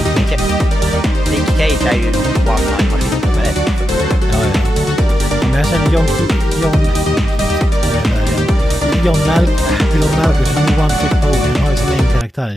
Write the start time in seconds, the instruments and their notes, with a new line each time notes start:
Already playing: analog synth pad D#3 G3 A#3 G4
0.05 analog synth bass D#2, synth pluck D#4, supersaw synth G4 D#5, digital synth lead D#5, closed hi-hat
0.16 synth pluck G3, kick, snare, closed hi-hat, ride
0.27 synth pluck G4, closed hi-hat
0.38 analog synth bass D#1, synth pluck G3, supersaw synth G4 D#5, digital synth lead D#5, open hi-hat, ride
0.49 analog synth bass D#2, synth pluck G4, closed hi-hat
0.60 synth pluck G3, kick, closed hi-hat, ride
0.71 synth pluck G3, supersaw synth A#4 D5, digital synth lead D5, closed hi-hat
0.82 analog synth bass D#2, synth pluck G4, open hi-hat, ride
0.93 analog synth bass D#2, synth pluck D#4, closed hi-hat
1.04 synth pluck G3, supersaw synth D#4 C5, digital synth lead C5, kick, snare, closed hi-hat, ride
1.15 synth pluck G4, closed hi-hat
1.26 analog synth bass D#2, synth pluck G3, open hi-hat, ride
1.37 analog synth bass D#2, synth pluck G4, closed hi-hat
1.48 synth pluck G3, analog synth pad C4 D4 D#4, supersaw synth D#4 C5, digital synth lead C5, kick, closed hi-hat, ride
1.59 analog synth bass C2, synth pluck G3, closed hi-hat
1.69 analog synth bass C2, synth pluck D#4, open hi-hat, ride
1.80 analog synth bass C2, synth pluck D4, supersaw synth D#4 C5, digital synth lead C5, closed hi-hat
1.91 synth pluck G3, kick, snare, closed hi-hat, ride
2.02 synth pluck D#4, closed hi-hat
2.13 analog synth bass G1, synth pluck G3, supersaw synth D#4 C5, digital synth lead C5, open hi-hat, ride
2.24 analog synth bass C2, synth pluck D#4, closed hi-hat
2.35 synth pluck G3, kick, closed hi-hat, ride
2.46 synth pluck G3, supersaw synth G4 A#4, digital synth lead A#4, closed hi-hat
2.57 analog synth bass C2, synth pluck D#4, open hi-hat, ride
2.68 analog synth bass C2, synth pluck D4, closed hi-hat
2.79 synth pluck G3, supersaw synth C4 A4, digital synth lead A4, kick, snare, closed hi-hat, ride
2.90 synth pluck D#4, closed hi-hat
3.01 analog synth bass C2, synth pluck G3, open hi-hat, ride
3.12 analog synth bass C2, synth pluck D#4, closed hi-hat
3.23 analog synth pad D3 F#3 A3 F#4, synth pluck F#3, supersaw synth F#4 D5, digital synth lead D5, kick, closed hi-hat, ride
3.34 analog synth bass D2, synth pluck F#3, closed hi-hat
3.45 analog synth bass D2, synth pluck F#4, open hi-hat, ride
3.56 analog synth bass D2, synth pluck D4, supersaw synth F#4 D5, digital synth lead D5, closed hi-hat
3.67 synth pluck F#3, kick, snare, closed hi-hat, ride
3.77 synth pluck F#4, closed hi-hat
3.88 analog synth bass D1, synth pluck F#3, supersaw synth A4 C5, digital synth lead C5, open hi-hat, ride
3.99 analog synth bass D2, synth pluck F#4, closed hi-hat
4.10 synth pluck F#3, kick, closed hi-hat, ride
4.21 synth pluck F#3, supersaw synth F#4 A4, digital synth lead A4, closed hi-hat
4.32 analog synth bass D2, synth pluck F#4, open hi-hat, ride
4.43 analog synth bass D2, synth pluck D4, closed hi-hat
4.54 synth pluck F#3, supersaw synth F#4 A4, digital synth lead A4, kick, snare, closed hi-hat, ride
4.65 synth pluck F#4, closed hi-hat
4.76 analog synth bass D2, synth pluck F#3, open hi-hat, ride
4.87 analog synth bass D2, synth pluck F#4, closed hi-hat
4.98 synth pluck G3, analog synth pad G3 A#3 G4, supersaw synth A#4 D5, digital synth lead D5, kick, closed hi-hat, ride
5.09 analog synth bass G1, synth pluck G3, closed hi-hat
5.20 analog synth bass G1, synth pluck G4, open hi-hat, ride
5.31 analog synth bass G1, synth pluck D4, supersaw synth A#4 D5, digital synth lead D5, closed hi-hat
5.42 synth pluck G3, kick, snare, closed hi-hat, ride
5.53 synth pluck G4, closed hi-hat
5.64 analog synth bass G2, synth pluck G3, supersaw synth A#4 D5, digital synth lead D5, open hi-hat, ride
5.75 analog synth bass G1, synth pluck G4, closed hi-hat
5.86 synth pluck G3, kick, closed hi-hat, ride
5.96 synth pluck G3, supersaw synth A4 C5, digital synth lead C5, closed hi-hat
6.07 analog synth bass G1, synth pluck G4, open hi-hat, ride
6.18 analog synth bass G1, synth pluck D4, closed hi-hat
6.29 synth pluck G3, supersaw synth G4 A#4, digital synth lead A#4, kick, snare, closed hi-hat, ride
6.40 synth pluck G4, closed hi-hat
6.51 analog synth bass G1, synth pluck G3, open hi-hat, ride
6.62 analog synth bass G1, synth pluck G4, closed hi-hat
6.73 analog synth pad D#3, synth pluck G3, supersaw synth G4 D#5, digital synth lead D#5, kick, closed hi-hat, ride
6.84 analog synth bass D#2, synth pluck G3, closed hi-hat
6.95 analog synth bass D#2, synth pluck G4, open hi-hat, ride
7.06 analog synth bass D#2, synth pluck D#4, supersaw synth G4 D#5, digital synth lead D#5, closed hi-hat
7.17 synth pluck G3, kick, snare, closed hi-hat, ride
7.28 synth pluck G4, closed hi-hat
7.39 analog synth bass D#1, synth pluck G3, supersaw synth G4 D#5, digital synth lead D#5, open hi-hat, ride
7.50 analog synth bass D#2, synth pluck G4, closed hi-hat
7.61 synth pluck G3, kick, closed hi-hat, ride
7.72 synth pluck G3, supersaw synth A#4 D5, digital synth lead D5, closed hi-hat
7.83 analog synth bass D#2, synth pluck G4, open hi-hat, ride
7.94 analog synth bass D#2, synth pluck D#4, closed hi-hat
8.05 synth pluck G3, supersaw synth D#4 C5, digital synth lead C5, kick, snare, closed hi-hat, ride
8.16 synth pluck G4, closed hi-hat
8.26 analog synth bass D#2, synth pluck G3, open hi-hat, ride
8.37 analog synth bass D#2, synth pluck G4, closed hi-hat
8.48 analog synth pad C3 D4, synth pluck G3, supersaw synth A#4 D5, digital synth lead D5, kick, closed hi-hat, ride
8.59 analog synth bass C2, synth pluck G3, closed hi-hat
8.70 analog synth bass C2, synth pluck D#4, open hi-hat, ride
8.81 analog synth bass C2, synth pluck D4, supersaw synth A#4 D5, digital synth lead D5, closed hi-hat
8.92 synth pluck G3, kick, snare, closed hi-hat, ride
9.03 synth pluck D#4, closed hi-hat
9.14 analog synth bass G1, synth pluck G3, supersaw synth A#4 D5, digital synth lead D5, open hi-hat, ride
9.25 analog synth bass C2, synth pluck D#4, closed hi-hat
9.36 synth pluck G3, kick, closed hi-hat, ride
9.47 synth pluck G3, supersaw synth D#4 C5, digital synth lead C5, closed hi-hat
9.58 analog synth bass C2, synth pluck D#4, open hi-hat, ride
9.69 analog synth bass C2, synth pluck D4, closed hi-hat
9.80 synth pluck G3, supersaw synth G4 A#4, digital synth lead A#4, kick, snare, closed hi-hat, ride
9.91 synth pluck D#4, closed hi-hat
10.02 analog synth bass C2, synth pluck G3, open hi-hat, ride
10.13 analog synth bass C2, synth pluck D#4, closed hi-hat
10.24 analog synth pad D3 F#3 A3 F#4, synth pluck F#3, supersaw synth D5 F#5, digital synth lead F#5, kick, closed hi-hat, ride
10.35 analog synth bass D2, synth pluck F#3, closed hi-hat
10.45 analog synth bass D2, synth pluck F#4, open hi-hat, ride
10.56 analog synth bass D2, synth pluck D4, supersaw synth D5 F#5, digital synth lead F#5, closed hi-hat
10.67 synth pluck F#3, kick, snare, closed hi-hat, ride
10.78 synth pluck F#4, closed hi-hat
10.89 analog synth bass D1, synth pluck F#3, supersaw synth D5 F#5, digital synth lead F#5, open hi-hat, ride
11.00 analog synth bass D2, synth pluck F#4, closed hi-hat
11.11 synth pluck F#3, kick, closed hi-hat, ride
11.22 synth pluck F#3, supersaw synth F#4 D5, digital synth lead D5, closed hi-hat
11.33 analog synth bass A1, synth pluck F#4, open hi-hat, ride
11.44 analog synth bass D2, synth pluck D4, closed hi-hat
11.55 synth pluck F#3, supersaw synth F#4 D5, digital synth lead D5, kick, snare, closed hi-hat, ride
11.66 synth pluck F#4, closed hi-hat
11.77 analog synth bass A1, synth pluck F#3, open hi-hat, ride
11.88 analog synth bass D2, synth pluck F#4, closed hi-hat
11.99 synth pluck G3, analog synth pad G3 A#3 G4, supersaw synth A#4 D5, digital synth lead D5, kick, closed hi-hat, ride
12.10 analog synth bass G1, synth pluck G3, closed hi-hat